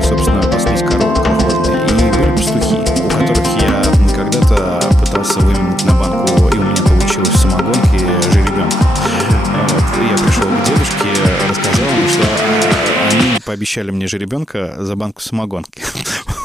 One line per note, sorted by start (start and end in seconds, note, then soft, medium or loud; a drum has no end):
0.00 3.89 D#3 medium
0.00 0.50 F3 medium
0.00 1.00 A3 medium
0.00 3.89 A3 medium
0.00 0.27 C4 medium
0.00 3.89 C4 medium
0.00 3.89 D#4 medium
0.00 0.52 C5 loud
0.00 djembe bass medium
0.00 shaker medium
0.18 djembe tone medium
0.18 shaker soft
0.27 1.73 C4 medium
0.27 high conga medium
0.27 djembe bass medium
0.42 muted conga soft
0.42 djembe tone medium
0.42 shaker medium
0.51 0.65 F3 medium
0.51 0.74 D5 loud
0.51 shaker medium
0.66 1.38 F3 medium
0.66 djembe tone medium
0.66 shaker soft
0.75 3.40 C5 loud
0.75 muted conga soft
0.91 djembe tone medium
0.91 shaker medium
1.00 1.24 A3 medium
1.00 shaker medium
1.15 muted conga soft
1.15 djembe tone medium
1.15 shaker soft
1.25 2.46 A3 medium
1.25 djembe slap loud
1.39 1.97 F3 medium
1.39 high conga medium
1.39 djembe tone medium
1.39 low conga loud
1.39 shaker medium
1.49 muted conga soft
1.49 high conga medium
1.49 shaker medium
1.64 djembe tone medium
1.64 shaker soft
1.73 3.44 C4 medium
1.73 high conga medium
1.87 muted conga soft
1.87 djembe slap medium
1.87 djembe tone medium
1.87 shaker medium
1.98 2.11 F3 medium
1.98 djembe bass medium
1.98 shaker medium
2.13 2.85 F3 medium
2.13 djembe tone medium
2.13 shaker soft
2.22 djembe slap medium
2.22 high conga medium
2.22 djembe bass medium
2.37 muted conga medium
2.37 djembe tone medium
2.37 low conga medium
2.37 shaker medium
2.47 2.71 A3 medium
2.47 shaker medium
2.61 djembe tone medium
2.61 shaker soft
2.70 4.72 A3 medium
2.70 low conga medium
2.86 3.19 F3 medium
2.86 djembe tone medium
2.86 shaker medium
2.96 high conga medium
2.96 shaker medium
3.09 muted conga medium
3.09 djembe slap medium
3.09 djembe tone medium
3.09 shaker soft
3.20 3.62 F3 medium
3.20 high conga medium
3.35 djembe tone medium
3.35 shaker medium
3.44 4.42 C4 medium
3.44 muted conga soft
3.44 shaker medium
3.59 3.98 D#3 loud
3.59 djembe tone medium
3.59 shaker soft
3.68 djembe slap medium
3.68 high conga medium
3.83 5.21 D#4 medium
3.83 muted conga soft
3.83 djembe tone medium
3.83 shaker medium
3.93 11.70 D3 medium
3.93 11.70 G3 medium
3.93 4.07 G3 medium
3.93 11.70 A#3 medium
3.93 13.38 F4 medium
3.93 kick loud
3.93 riser medium
3.93 shaker medium
4.08 4.80 G3 medium
4.08 shaker soft
4.32 closed hi-hat medium
4.32 shaker medium
4.42 5.88 C4 medium
4.42 kick loud
4.42 shaker medium
4.57 cross-stick medium
4.57 closed hi-hat soft
4.57 shaker soft
4.66 6.12 A#3 medium
4.81 5.38 G3 medium
4.81 closed hi-hat medium
4.81 shaker medium
4.91 kick loud
4.91 shaker medium
5.06 closed hi-hat soft
5.06 shaker soft
5.15 6.61 D4 medium
5.15 cross-stick medium
5.30 cross-stick medium
5.30 closed hi-hat medium
5.30 shaker medium
5.39 5.53 G3 medium
5.39 kick loud
5.39 shaker medium
5.54 6.26 G3 loud
5.54 shaker soft
5.79 closed hi-hat medium
5.79 shaker medium
5.88 7.34 C4 loud
5.88 kick loud
5.88 shaker medium
6.03 shaker soft
6.13 7.59 A#3 medium
6.27 6.84 G3 medium
6.27 closed hi-hat medium
6.27 shaker medium
6.37 kick loud
6.37 shaker medium
6.52 cross-stick medium
6.52 closed hi-hat soft
6.52 shaker soft
6.61 8.07 D4 loud
6.76 closed hi-hat medium
6.76 shaker medium
6.85 6.99 G3 medium
6.85 kick loud
6.85 shaker medium
7.00 7.72 G3 loud
7.00 closed hi-hat soft
7.00 shaker soft
7.10 cross-stick medium
7.25 closed hi-hat medium
7.25 shaker medium
7.35 8.81 C4 medium
7.35 kick loud
7.35 shaker medium
7.50 shaker soft
7.59 9.05 A#3 medium
7.59 cross-stick medium
7.73 8.31 G3 medium
7.73 closed hi-hat medium
7.73 shaker medium
7.83 kick loud
7.83 shaker medium
7.98 shaker soft
8.08 9.54 D4 loud
8.22 closed hi-hat soft
8.22 shaker medium
8.32 8.45 G3 medium
8.32 kick loud
8.32 shaker medium
8.47 9.19 G3 loud
8.47 cross-stick medium
8.47 closed hi-hat soft
8.47 shaker soft
8.71 closed hi-hat medium
8.71 shaker medium
8.81 10.27 C4 medium
8.81 kick loud
8.81 shaker medium
8.96 closed hi-hat soft
8.96 shaker soft
9.05 10.51 A#3 medium
9.05 cross-stick medium
9.20 9.77 G3 medium
9.20 cross-stick medium
9.20 closed hi-hat medium
9.20 shaker medium
9.30 kick loud
9.30 shaker medium
9.45 shaker soft
9.54 11.00 D4 loud
9.69 closed hi-hat medium
9.69 shaker medium
9.78 9.92 G3 medium
9.78 kick loud
9.78 shaker medium
9.93 10.65 G3 loud
9.93 shaker soft
10.17 closed hi-hat soft
10.17 shaker medium
10.27 12.07 C4 medium
10.27 kick loud
10.27 shaker medium
10.42 cross-stick medium
10.42 closed hi-hat soft
10.42 shaker soft
10.52 12.28 A#3 medium
10.66 11.24 G3 medium
10.66 closed hi-hat medium
10.66 shaker medium
10.76 kick loud
10.76 shaker medium
10.91 closed hi-hat soft
10.91 shaker soft
11.01 12.69 D4 loud
11.01 cross-stick medium
11.15 closed hi-hat medium
11.15 shaker medium
11.25 11.38 G3 medium
11.25 kick loud
11.25 shaker medium
11.39 11.79 G3 loud
11.39 shaker soft
11.49 cross-stick medium
11.64 closed hi-hat medium
11.64 shaker medium
11.74 13.38 D#3 medium
11.74 11.87 F3 medium
11.74 13.38 A3 medium
11.74 13.38 C4 medium
11.74 kick loud
11.74 snare soft
11.74 shaker medium
11.88 12.60 F3 loud
11.88 shaker soft
12.13 closed hi-hat medium
12.13 shaker medium
12.22 12.47 A3 loud
12.22 kick loud
12.22 snare soft
12.22 shaker medium
12.37 closed hi-hat soft
12.37 shaker soft
12.47 13.38 A3 medium
12.61 13.19 F3 medium
12.61 closed hi-hat medium
12.61 shaker medium
12.71 kick loud
12.71 snare medium
12.71 shaker medium
12.86 closed hi-hat soft
12.86 shaker soft
12.96 13.38 C4 loud
13.11 closed hi-hat medium
13.11 shaker medium
13.20 13.33 F3 medium
13.20 kick loud
13.20 snare medium
13.20 shaker medium
13.35 13.38 F3 loud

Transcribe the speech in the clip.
собственно, паслись коровы колхозные, и были пастухи, у которых я когда-то пытался выменить на банку, и у меня получилось в самогонке жеребенка. Вот. Я пришел к дедушке, рассказал ему, что а, они пообещали мне жеребенка за банку самогонки.